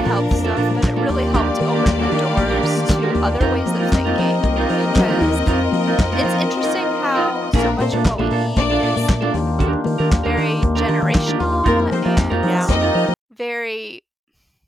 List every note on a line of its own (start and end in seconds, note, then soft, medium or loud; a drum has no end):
0.00 1.06 F3 medium
0.00 1.07 F3 medium
0.00 3.37 A#3 medium
0.00 1.06 D4 medium
0.00 3.37 D4 medium
0.00 1.06 A#4 medium
0.05 0.26 A#2 loud
0.05 0.16 D4 medium
0.05 0.16 F4 medium
0.05 0.17 A4 medium
0.05 open hi-hat medium
0.05 low conga medium
0.31 0.51 F2 medium
0.31 muted clean electric guitar stroke soft
0.31 kick loud
0.31 closed hi-hat medium
0.31 muted conga soft
0.31 high conga medium
0.44 0.55 D4 medium
0.44 0.56 F4 medium
0.44 0.57 A4 medium
0.44 muted conga soft
0.56 0.77 A#2 medium
0.56 0.68 D4 medium
0.56 0.68 F4 medium
0.56 0.68 A4 medium
0.56 open hi-hat medium
0.71 muted clean electric guitar stroke soft
0.71 high conga medium
0.82 1.03 A#2 loud
0.82 muted clean electric guitar stroke soft
0.82 kick loud
0.82 snare loud
0.82 clap medium
0.82 closed hi-hat medium
0.96 1.07 D4 medium
0.96 1.09 F4 medium
0.96 1.08 A4 medium
0.96 muted conga soft
0.96 high conga medium
1.08 1.49 D#2 medium
1.08 3.38 D#3 medium
1.08 3.37 A#3 loud
1.08 3.38 F4 medium
1.08 5.43 G4 medium
1.08 3.37 G4 medium
1.08 3.37 D5 loud
1.08 muted clean electric guitar stroke soft
1.08 snare soft
1.08 open hi-hat medium
1.08 low conga medium
1.22 muted clean electric guitar stroke medium
1.34 1.48 D4 loud
1.34 1.48 G4 medium
1.34 1.47 A#4 loud
1.34 kick loud
1.34 closed hi-hat medium
1.34 muted conga soft
1.34 low conga medium
1.48 muted clean electric guitar stroke soft
1.48 muted conga soft
1.59 1.81 D#3 medium
1.59 muted clean electric guitar stroke soft
1.59 open hi-hat medium
1.59 high conga medium
1.73 1.84 D4 soft
1.73 1.83 G4 medium
1.73 1.83 A#4 medium
1.73 high conga medium
1.86 2.06 D#2 medium
1.86 muted clean electric guitar stroke soft
1.86 kick loud
1.86 snare loud
1.86 clap medium
1.86 closed hi-hat medium
1.99 2.10 D4 medium
1.99 2.11 G4 medium
1.99 2.12 A#4 medium
1.99 muted conga soft
1.99 high conga medium
2.11 2.32 D#3 medium
2.11 2.22 D4 medium
2.11 2.23 G4 medium
2.11 2.23 A#4 medium
2.11 open hi-hat medium
2.11 low conga medium
2.25 muted clean electric guitar stroke soft
2.37 2.58 A#1 medium
2.37 muted clean electric guitar stroke soft
2.37 kick loud
2.37 closed hi-hat medium
2.37 muted conga soft
2.37 high conga medium
2.51 2.62 D4 medium
2.51 2.63 G4 medium
2.51 2.63 A#4 medium
2.51 muted conga soft
2.63 2.83 D#3 loud
2.63 2.74 D4 medium
2.63 2.74 G4 medium
2.63 2.75 A#4 medium
2.63 open hi-hat medium
2.77 muted clean electric guitar stroke soft
2.77 high conga medium
2.88 3.09 D#3 medium
2.88 muted clean electric guitar stroke soft
2.88 kick loud
2.88 snare loud
2.88 clap medium
2.88 closed hi-hat medium
3.02 3.13 D4 medium
3.02 3.14 G4 medium
3.02 3.15 A#4 medium
3.02 muted conga soft
3.02 high conga medium
3.14 3.35 D#2 medium
3.14 muted clean electric guitar stroke soft
3.14 open hi-hat medium
3.14 low conga medium
3.28 muted clean electric guitar stroke soft
3.40 3.61 F2 loud
3.40 7.50 F3 medium
3.40 7.50 C4 medium
3.40 3.54 D#4 medium
3.40 7.50 D#4 medium
3.40 3.54 F4 medium
3.40 7.49 A#4 medium
3.40 7.50 A#4 medium
3.40 3.53 A#4 loud
3.40 7.50 D#5 medium
3.40 kick loud
3.40 closed hi-hat medium
3.40 low conga medium
3.54 muted clean electric guitar stroke medium
3.54 muted conga soft
3.66 3.87 F3 loud
3.66 muted clean electric guitar stroke soft
3.66 open hi-hat medium
3.66 high conga medium
3.79 3.90 D#4 soft
3.79 3.90 F4 medium
3.79 3.89 A#4 medium
3.79 high conga medium
3.92 4.12 F2 medium
3.92 kick loud
3.92 snare loud
3.92 clap loud
3.92 closed hi-hat medium
4.05 4.16 D#4 medium
4.05 4.17 F4 medium
4.05 4.17 A#4 medium
4.05 muted conga soft
4.05 high conga medium
4.17 4.38 F3 loud
4.17 4.28 D#4 medium
4.17 4.29 F4 medium
4.17 4.29 A#4 medium
4.17 open hi-hat medium
4.17 low conga medium
4.31 muted clean electric guitar stroke medium
4.43 4.64 C2 loud
4.43 muted clean electric guitar stroke soft
4.43 kick loud
4.43 closed hi-hat medium
4.43 muted conga soft
4.43 high conga medium
4.56 4.67 D#4 medium
4.56 4.68 F4 medium
4.56 4.69 A#4 medium
4.56 muted conga soft
4.69 4.90 F3 medium
4.69 4.80 D#4 medium
4.69 4.80 F4 medium
4.69 4.81 A#4 medium
4.69 open hi-hat medium
4.83 muted clean electric guitar stroke medium
4.83 high conga medium
4.95 5.16 F3 medium
4.95 muted clean electric guitar stroke soft
4.95 kick loud
4.95 snare loud
4.95 clap loud
4.95 closed hi-hat medium
4.95 muted conga soft
5.08 5.20 D#4 medium
5.08 5.20 F4 medium
5.08 5.21 A#4 medium
5.08 high conga medium
5.21 5.41 D#2 loud
5.21 muted clean electric guitar stroke soft
5.21 snare soft
5.21 open hi-hat medium
5.21 low conga medium
5.34 muted clean electric guitar stroke soft
5.46 5.67 F2 loud
5.46 5.60 D#4 medium
5.46 5.61 F4 medium
5.46 7.52 F4 medium
5.46 5.59 A#4 loud
5.46 kick loud
5.46 closed hi-hat medium
5.46 muted conga soft
5.46 low conga medium
5.60 muted clean electric guitar stroke soft
5.60 muted conga soft
5.72 5.93 F3 loud
5.72 muted clean electric guitar stroke soft
5.72 open hi-hat medium
5.72 high conga medium
5.86 5.97 D#4 medium
5.86 5.96 F4 medium
5.86 5.96 A#4 medium
5.86 high conga medium
5.98 6.19 F2 loud
5.98 muted clean electric guitar stroke soft
5.98 kick loud
5.98 snare loud
5.98 clap loud
5.98 closed hi-hat medium
5.98 muted conga soft
6.12 6.23 D#4 medium
6.12 6.24 F4 medium
6.12 6.24 A#4 medium
6.12 muted conga soft
6.12 high conga medium
6.23 6.45 F3 loud
6.23 6.35 D#4 medium
6.23 6.35 F4 medium
6.23 6.36 A#4 medium
6.23 open hi-hat medium
6.23 low conga medium
6.38 muted clean electric guitar stroke soft
6.50 muted clean electric guitar stroke soft
6.63 6.74 D#4 medium
6.63 6.75 F4 medium
6.63 6.76 A#4 loud
6.75 6.86 D#4 medium
6.75 6.87 F4 medium
6.75 6.87 A#4 medium
6.90 muted clean electric guitar stroke soft
7.02 muted clean electric guitar stroke soft
7.15 7.26 D#4 medium
7.15 7.27 F4 medium
7.15 7.27 A#4 medium
7.27 muted clean electric guitar stroke soft
7.41 muted clean electric guitar stroke soft
7.53 7.74 A#1 loud
7.53 9.32 A3 medium
7.53 7.64 A#3 loud
7.53 11.62 A#3 medium
7.53 7.74 D4 medium
7.53 11.62 D4 medium
7.53 7.67 F4 medium
7.53 7.66 A4 loud
7.53 7.65 A#4 loud
7.53 kick loud
7.53 crash loud
7.53 low conga medium
7.67 muted clean electric guitar stroke medium
7.67 muted conga soft
7.79 7.90 A#2 medium
7.79 7.91 C4 medium
7.79 7.91 C5 medium
7.79 muted clean electric guitar stroke soft
7.79 open hi-hat medium
7.79 high conga medium
7.92 8.02 A#2 medium
7.92 8.03 D4 medium
7.92 8.02 F4 medium
7.92 8.02 A4 medium
7.92 high conga medium
8.05 8.16 A#1 loud
8.05 kick loud
8.05 snare loud
8.05 clap medium
8.05 closed hi-hat medium
8.18 8.28 A#1 medium
8.18 8.29 D4 medium
8.18 8.31 F4 medium
8.18 8.31 A4 medium
8.18 muted conga soft
8.18 high conga medium
8.30 8.51 A#2 loud
8.30 8.41 D4 medium
8.30 8.42 F4 medium
8.30 8.42 A4 medium
8.30 open hi-hat medium
8.56 8.77 A#1 loud
8.56 9.30 D4 loud
8.56 9.30 D5 loud
8.56 muted clean electric guitar stroke soft
8.56 kick loud
8.56 closed hi-hat medium
8.56 muted conga soft
8.56 high conga medium
8.70 8.81 D4 medium
8.70 8.81 F4 medium
8.70 8.82 A4 medium
8.70 muted conga soft
8.82 8.93 A#2 medium
8.82 8.93 D4 medium
8.82 8.93 F4 medium
8.82 8.93 A4 medium
8.82 open hi-hat medium
8.95 9.06 A#2 loud
8.95 muted clean electric guitar stroke soft
8.95 high conga medium
9.07 9.29 A#2 loud
9.07 muted clean electric guitar stroke soft
9.07 kick loud
9.07 snare loud
9.07 clap medium
9.07 closed hi-hat medium
9.21 9.32 D4 medium
9.21 9.34 F4 medium
9.21 9.33 A4 medium
9.21 muted conga soft
9.21 high conga medium
9.33 9.74 D#2 loud
9.33 11.64 D#3 medium
9.33 11.64 F4 medium
9.33 11.64 G4 medium
9.33 muted clean electric guitar stroke soft
9.33 snare soft
9.33 open hi-hat medium
9.33 low conga medium
9.47 muted clean electric guitar stroke soft
9.59 9.80 D4 medium
9.59 9.73 G4 medium
9.59 9.71 A#4 medium
9.59 kick loud
9.59 closed hi-hat medium
9.59 low conga medium
9.73 muted clean electric guitar stroke soft
9.73 muted conga soft
9.84 9.96 D#3 medium
9.84 muted clean electric guitar stroke soft
9.84 open hi-hat medium
9.84 high conga medium
9.98 10.09 D#3 medium
9.98 10.09 D4 medium
9.98 10.09 G4 medium
9.98 10.08 A#4 medium
9.98 high conga medium
10.10 10.22 D#2 loud
10.10 muted clean electric guitar stroke soft
10.10 kick loud
10.10 snare loud
10.10 clap loud
10.10 closed hi-hat medium
10.10 muted conga soft
10.23 10.35 D#2 loud
10.23 10.35 D4 medium
10.23 10.36 G4 medium
10.23 10.36 A#4 medium
10.23 high conga medium
10.36 10.57 D#3 loud
10.36 10.47 D4 medium
10.36 10.48 G4 medium
10.36 10.48 A#4 medium
10.36 open hi-hat medium
10.49 muted clean electric guitar stroke medium
10.62 10.83 D#2 loud
10.62 muted clean electric guitar stroke soft
10.62 kick loud
10.62 closed hi-hat medium
10.62 muted conga soft
10.62 high conga medium
10.75 10.86 D4 medium
10.75 10.87 G4 medium
10.75 10.88 A#4 medium
10.75 muted conga soft
10.87 10.99 D#3 loud
10.87 10.98 D4 medium
10.87 10.99 G4 medium
10.87 10.99 A#4 medium
10.87 open hi-hat medium
11.01 11.12 D#3 loud
11.01 muted clean electric guitar stroke soft
11.01 high conga medium
11.14 11.35 D#3 loud
11.14 muted clean electric guitar stroke soft
11.14 kick loud
11.14 snare loud
11.14 clap medium
11.14 closed hi-hat medium
11.14 muted conga soft
11.26 11.38 D4 medium
11.26 11.39 G4 medium
11.26 11.39 A#4 medium
11.26 high conga medium
11.39 11.60 D#2 medium
11.39 muted clean electric guitar stroke soft
11.39 snare soft
11.39 open hi-hat medium
11.39 low conga medium
11.53 muted clean electric guitar stroke soft
11.64 11.86 F2 loud
11.64 13.14 F3 medium
11.64 11.77 A#3 loud
11.64 13.14 C4 medium
11.64 11.79 D#4 medium
11.64 13.14 D#4 medium
11.64 11.78 F4 medium
11.64 13.14 G4 medium
11.64 11.77 A#4 medium
11.64 11.77 A#4 loud
11.64 13.14 A#4 medium
11.64 kick loud
11.64 closed hi-hat medium
11.64 low conga medium
11.78 muted clean electric guitar stroke medium
11.78 muted conga soft
11.91 12.02 F3 medium
11.91 12.03 C4 medium
11.91 12.03 C5 medium
11.91 muted clean electric guitar stroke soft
11.91 open hi-hat medium
11.91 high conga medium
12.04 12.15 F3 loud
12.04 12.15 D#4 medium
12.04 12.15 F4 medium
12.04 12.14 A#4 medium
12.04 high conga medium
12.17 12.28 F2 medium
12.17 muted clean electric guitar stroke soft
12.17 kick loud
12.17 snare loud
12.17 clap medium
12.17 closed hi-hat medium
12.30 12.41 F2 loud
12.30 12.41 D#4 medium
12.30 12.42 F4 medium
12.30 12.43 A#4 medium
12.30 muted conga soft
12.30 high conga medium
12.42 12.63 F3 loud
12.42 12.53 D#4 medium
12.42 12.54 F4 medium
12.42 12.54 A#4 medium
12.42 open hi-hat medium
12.56 muted clean electric guitar stroke soft
12.68 12.89 F2 loud
12.68 13.14 D#4 loud
12.68 13.14 D#5 loud
12.68 muted clean electric guitar stroke soft
12.68 kick loud
12.68 closed hi-hat medium
12.68 muted conga soft
12.68 high conga medium
12.81 12.92 D#4 medium
12.81 12.93 F4 medium
12.81 12.94 A#4 medium
12.81 muted conga soft
12.93 13.05 F3 medium
12.93 13.05 D#4 medium
12.93 13.05 F4 medium
12.93 13.06 A#4 medium
12.93 open hi-hat medium
13.07 13.14 F3 loud
13.07 muted clean electric guitar stroke soft
13.07 high conga medium